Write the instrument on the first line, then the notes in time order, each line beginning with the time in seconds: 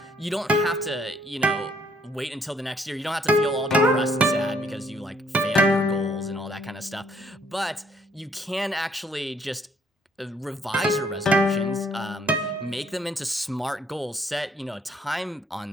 koto
Already playing: C3 G4 C5
0.50 G#4
1.43 G4
3.28 G#4
3.71 C3 C5
4.21 D5
5.35 D5
5.55 G3 G4
10.74 C5
10.84 G#4
11.26 G3
11.31 G4
12.29 D#5